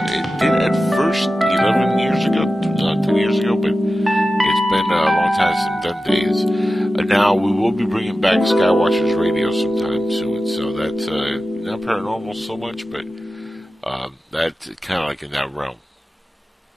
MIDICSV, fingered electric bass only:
0, 0, Header, 1, 3, 480
1, 0, Start_track
1, 0, Tempo, 666667
1, 284, Time_signature, 4, 2, 24, 8
1, 10104, End_track
2, 0, Start_track
2, 0, Title_t, "Fingered electric bass"
2, 0, Program_c, 0, 33
2, 181, Note_on_c, 0, 31, 74
2, 276, Note_off_c, 0, 31, 0
2, 297, Note_on_c, 0, 33, 84
2, 624, Note_off_c, 0, 33, 0
2, 1150, Note_on_c, 0, 35, 74
2, 1358, Note_off_c, 0, 35, 0
2, 1500, Note_on_c, 0, 33, 74
2, 1610, Note_off_c, 0, 33, 0
2, 1631, Note_on_c, 0, 45, 79
2, 1721, Note_off_c, 0, 45, 0
2, 1871, Note_on_c, 0, 33, 72
2, 1979, Note_on_c, 0, 31, 81
2, 1990, Note_off_c, 0, 33, 0
2, 2187, Note_off_c, 0, 31, 0
2, 10104, End_track
3, 0, Start_track
3, 0, Title_t, "Muted fingered electric bass strokes"
3, 671, Note_on_c, 9, 29, 44
3, 743, Note_off_c, 9, 29, 0
3, 1019, Note_on_c, 9, 29, 42
3, 1091, Note_off_c, 9, 29, 0
3, 10104, End_track
0, 0, End_of_file